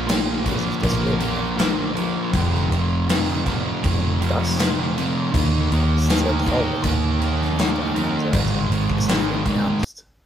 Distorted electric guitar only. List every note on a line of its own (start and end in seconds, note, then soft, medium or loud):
0.07 0.80 A#2 medium
0.07 0.47 F3 medium
0.07 0.44 A#3 medium
0.45 0.82 F3 medium
0.45 0.82 A#3 medium
0.82 1.55 A#2 medium
0.82 1.19 F3 loud
0.82 1.17 A#3 loud
1.18 1.56 F3 medium
1.18 1.57 A#3 medium
1.56 2.30 A#2 medium
1.56 1.95 F3 medium
1.56 1.92 A#3 medium
1.93 2.31 F3 medium
1.93 2.30 A#3 medium
2.31 3.07 F2 loud
2.31 2.71 C3 loud
2.31 2.69 F3 loud
2.70 3.08 C3 medium
2.70 3.10 F3 medium
3.08 3.82 F2 medium
3.08 3.46 C3 medium
3.08 3.44 F3 medium
3.45 3.84 C3 medium
3.45 3.84 F3 medium
3.83 4.55 F2 loud
3.83 4.22 C3 medium
3.83 4.20 F3 loud
4.21 4.57 C3 medium
4.21 4.58 F3 medium
4.57 5.30 F2 medium
4.57 4.97 C3 medium
4.57 4.95 F3 medium
4.96 5.31 C3 medium
4.96 5.31 F3 medium
5.32 6.06 D#3 loud
5.32 5.71 A#3 loud
5.32 5.69 D#4 loud
5.70 6.08 A#3 medium
5.70 6.10 D#4 medium
6.08 6.81 D#3 medium
6.08 6.47 A#3 medium
6.08 6.46 D#4 loud
6.46 6.83 A#3 medium
6.46 6.83 D#4 medium
6.82 7.57 D#3 loud
6.82 7.22 A#3 loud
6.82 7.20 D#4 loud
7.21 7.59 A#3 medium
7.21 7.60 D#4 medium
7.58 8.31 D#3 medium
7.58 7.96 A#3 medium
7.58 7.93 D#4 medium
7.94 8.32 A#3 medium
7.94 8.30 D#4 medium
8.32 9.05 G#2 loud
8.32 8.71 D#3 loud
8.32 8.69 G#3 loud
8.71 9.07 D#3 medium
8.71 9.08 G#3 medium
9.07 9.80 G#2 medium
9.07 9.46 D#3 medium
9.07 9.44 G#3 medium
9.45 9.81 D#3 medium
9.45 9.82 G#3 medium
9.81 9.84 G#2 medium